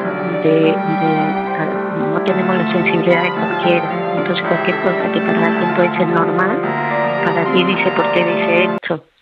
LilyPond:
<<
  \new Staff \with { instrumentName = "Violin" } { \time 4/4 \key d \dorian \tempo 4 = 110 d''4 g''2~ g''8 r8 | a''4. b''8 a''8 g''8 f''8 d''8 | e''4 a''2~ a''8 r8 | \key bes \major bes''4. c'''8 bes''4 a''4 | }
  \new Staff \with { instrumentName = "Cello" } { \time 4/4 \key d \dorian d4 g2~ g8 r8 | a4. b8 a8 g8 f8 d8 | e4 a2~ a8 r8 | \key bes \major bes4. c'8 bes4 a4 | }
  \new Staff \with { instrumentName = "Grand piano" } { \clef bass \time 4/4 \key d \dorian b,,16 g'16 d''16 g16 a16 g16 g'16 f'16 c,16 g'16 c''16 g16 a16 g16 g'16 e'16 | d,16 f'16 a'16 f16 g16 f16 f'16 f16 a,16 f'16 a'16 f16 g16 f16 f'16 f16 | cis,16 g'16 a'16 g16 a16 g16 g'16 e'16 d,16 f'16 a'16 f16 g16 f16 f'16 f16 | \key bes \major d,16 f'16 d''16 f16 g16 f16 f'16 f16 d,16 f'16 d''16 f16 g16 f16 f'16 f16 | }
>>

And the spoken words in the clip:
de, de no tenemos la sensibilidad de cualquiera. Entonces cualquier cosa que para alguien puede ser normal, para ti dice por qué dice esto,